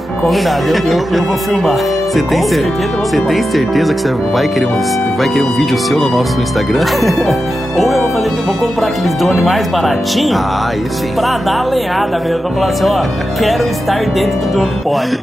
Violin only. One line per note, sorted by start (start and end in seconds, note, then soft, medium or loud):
0.09 0.61 D5 medium
0.59 0.84 E5 medium
0.85 0.93 F5 medium
1.10 1.60 E5 medium
1.63 2.15 D5 medium
2.13 2.66 C5 medium
2.64 3.17 G4 medium
3.16 3.93 C5 medium
4.19 4.71 D5 medium
4.70 5.19 G5 medium
5.19 5.73 B5 medium
5.71 5.97 D6 medium
5.97 6.22 B5 medium
6.23 6.76 C6 medium
6.74 7.27 A5 medium
7.26 7.52 G5 medium
7.51 7.79 A5 medium
7.77 8.28 G5 medium
8.28 8.78 E5 medium
8.80 9.07 F5 medium
9.05 9.32 G5 medium
9.31 9.56 F5 medium
9.56 9.83 E5 soft
9.81 10.34 D5 medium
10.34 11.93 C5 soft
12.50 13.04 D5 medium
13.02 13.28 D#5 soft
13.28 13.53 F5 soft
13.54 13.82 D#5 medium
13.80 14.08 C5 soft
14.06 14.57 D5 medium
14.58 14.83 C5 medium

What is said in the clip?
Combinado, eu, eu, eu vou filmar. Você tem, cer- certeza você tem certeza que você vai querer, um, vai querer um vídeo seu no nosso Instagram? Ou eu vou fazer, vou comprar aqueles drones mais baratinhos. Ah, aí sim. Pra dar a lenhada mesmo, pra falar assim, ó, quero estar dentro do drone pod.